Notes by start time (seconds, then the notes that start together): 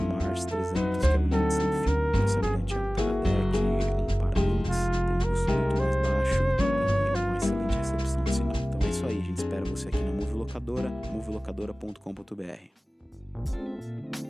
Already playing: F2 F3 A3 C4 E4
0.20 F2 F4, snare
0.47 A4, snare
0.75 F#3 C4 D#4 B4, kick, snare
1.02 D2 D3 C5, kick, cross-stick, snare
1.31 F#3 C4 D#4 A4, snare
1.59 snare
1.86 D2 A#4, kick, snare
2.13 G1 G2 F3 A#3 C#4, kick, cross-stick, snare
2.42 G1 G#4, snare
2.69 G4, snare
2.97 A#3 E4 F#4 G#4, kick, cross-stick, snare
3.25 F#1 F#3, kick, snare
3.53 A#3 E4 G#4, snare
3.80 cross-stick, snare
4.08 F#1, kick, snare
4.35 F1 F3 G#3 D#4 G4, kick, cross-stick, snare
4.64 F1, snare
4.69 F4
4.92 snare
5.20 kick, snare
5.24 A#4
5.47 C2 C3 G#3 D#4 G4, kick, cross-stick, snare
5.75 snare
5.80 C5
6.03 snare
6.31 F1, kick, snare
6.58 G1 G2 F3 A#3 C#4 C#5, kick, cross-stick, snare
6.87 G1, snare
7.14 F4, snare
7.42 G3 A#3 E4, kick, cross-stick, snare
7.69 C2 C3, kick, snare
7.98 snare
8.26 G3 A#3 E4, cross-stick, snare
8.53 C2, kick, snare
8.81 F2 F3 C4 D4 G#4, kick, cross-stick, snare
9.09 snare
9.37 C4 D4 G#4, snare
9.65 C2, kick, snare
9.92 C2 C3 C4 D4 G#4, kick, cross-stick, snare
10.20 C2, snare
10.48 snare
10.76 G3 A#3 E4, kick, snare
11.03 C2 C3, kick, cross-stick, snare
11.31 snare
11.60 G3 A#3 E4, snare
11.87 G2, kick, cross-stick, snare
12.15 G2 G3 A#3 E4, kick, snare
12.44 G2, snare
12.71 cross-stick, snare
12.98 G3 A#3 E4, snare
13.17 floor tom